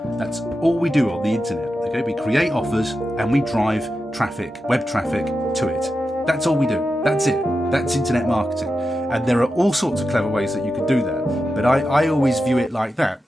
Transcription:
<<
  \new Staff \with { instrumentName = "Grand piano" } { \time 6/8 \key bes \major \tempo 4. = 48 bes,,8 f'8 d''8 f''8 d''8 f''8 | d,8 bes'8 d''8 f''8 bes''8 f''8 | ees,8 bes'8 c''8 ees''8 bes''8 ees''8 | f,8 a'8 c''8 ees''8 a''8 ees''8 |
g,,8 g'8 <bes' d''>8 f,,8 a'8 <c'' ees''>8 | }
  \new Staff \with { instrumentName = "Bassoon" } { \time 6/8 \key bes \major d'4 c'8 bes4 ees'8 | f'2 r8 d'8 | c'4. ees'4 g'8 | f'4 ees'8 c'4 r8 |
d'4 ees'8 d'4 c'8 | }
>>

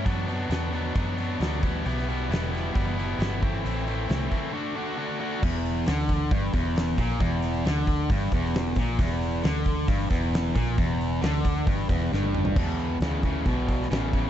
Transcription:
<<
  \new Staff \with { instrumentName = "Distorted electric guitar" } { \clef bass \time 4/4 \key e \minor \tempo 4 = 134 <b, fis b d'>8 <b, fis b d'>8 <b, fis b d'>8 <b, fis b d'>8 <b, fis b d'>8 <b, fis b d'>8 <b, fis b d'>8 <b, g b e'>8 | <b, g b e'>8 <b, g b e'>8 <b, g b e'>8 <b, g b e'>8 <b, g b e'>8 <b, g b e'>8 <b, g b e'>8 <a, e a c' e'>8 | <a, e a c' e'>8 <a, e a c' e'>8 <a, e a c' e'>8 <a, e a c' e'>8 <d a d' fis'>8 <d a d' fis'>8 <d a d' fis'>8 <d a d' fis'>8 | e,4 d4 g,8 e,4 ais,8 |
e,4 d4 g,8 e,4 ais,8 | e,4 d4 g,8 e,4 ais,8 | e,4 d4 g,8 e,8 g,4 | <e, b,>4 <e, cis>8 <e, cis>8 <e, b,>4 <e, cis>8 <e, cis>8 | }
  \new Staff \with { instrumentName = "Fingered electric bass" } { \clef bass \time 4/4 \key e \minor fis,4 e,4 fis,4 d,4 | b,,4 e,,4 fis,,4 g,,4 | a,,4 c,8 r2 r8 | e,,4 d,4 g,,8 e,,4 ais,,8 |
e,,4 d,4 g,,8 e,,4 ais,,8 | e,,4 d,4 g,,8 e,,4 ais,,8 | e,,4 d,4 g,,8 e,,8 g,,4 | e,4 d,4 b,,4 a,,4 | }
  \new DrumStaff \with { instrumentName = "Drums" } \drummode { \time 4/4 <hho bd>8 hho8 <hho sn>8 hho8 <hho bd>8 hho8 <hho sn>8 <hho bd>8 | hho16 sn16 hho8 <hho sn>8 <hho sn>8 <hho bd>8 hho8 <hho sn>8 <hho bd>8 | hho8 hho8 <hho sn>8 <hho bd>8 r4 r4 | <cymc bd>8 hho8 <hho sn>8 <hho bd>8 <hho bd>8 <hho bd>8 <hho sn>8 <hho bd>8 |
<hho bd>8 hho8 <hho sn>8 <hho bd>8 <hho bd>8 <hho bd>16 sn16 <hho sn>8 <hho bd>8 | <hho bd>8 hho8 <hho sn>8 <hho bd>8 <hho bd>8 <hho bd>8 <hho sn>8 <hho bd>8 | <hho bd>8 hho8 <hho sn>8 <hho bd>8 <hho bd>8 <hho bd>8 sn16 tommh16 toml16 tomfh16 | <cymc bd>8 hho8 <hho sn>8 <hho bd>8 <hho bd>8 <hho bd>16 sn16 <hho sn>8 <hho bd>8 | }
>>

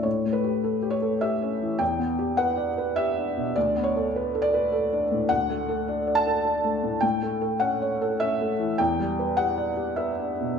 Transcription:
\new Staff \with { instrumentName = "Felt piano" } { \time 3/4 \key e \dorian \tempo 4 = 103 << { cis''8 b'4 cis''8 e''4 | g''4 fis''4 e''4 | d''8 cis''4 d''8 r4 | fis''4. a''4. |
g''4 fis''4 e''4 | g''4 fis''4 e''4 | } \\ { \tuplet 3/2 { a,8 a8 g'8 a'8 g'8 a'8 g'8 cis'8 e8 } | \tuplet 3/2 { e,8 b8 g'8 b'8 d''8 b'8 g'8 d'8 b,8 } | \tuplet 3/2 { d,8 b8 a'8 b'8 a'8 b'8 a'8 d'8 a,8 } | \tuplet 3/2 { d,8 a8 a'8 d'8 d''8 a'8 d'8 a8 a,8 } |
\tuplet 3/2 { a,8 a8 a'8 cis'8 cis''8 a'8 cis'8 a8 e8 } | \tuplet 3/2 { e,8 g8 b'8 g'8 d''8 g'8 b'8 d'8 b,8 } | } >> }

